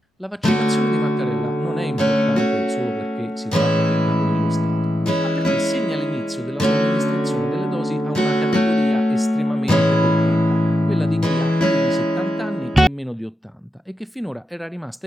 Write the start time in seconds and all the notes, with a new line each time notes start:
0.43 D3 A3 C#4
0.48 F#4
1.98 D3 A3 C#4 F#4
2.36 A3 C#4 F#4
3.51 A2 E3 G#3 C#4
3.56 E4
5.06 E3 G#3 C#4 E4
5.45 G#3 C#4 E4
6.60 D3 A3 C#4
6.64 F#4
8.15 D3 A3 C#4 F#4
8.53 A3 C#4 F#4
9.68 A2 E3 G#3 C#4
9.72 E4
11.23 E3 G#3 C#4 E4
11.61 G#3 C#4 E4
12.76 D2 D3 A3 C#4 F#4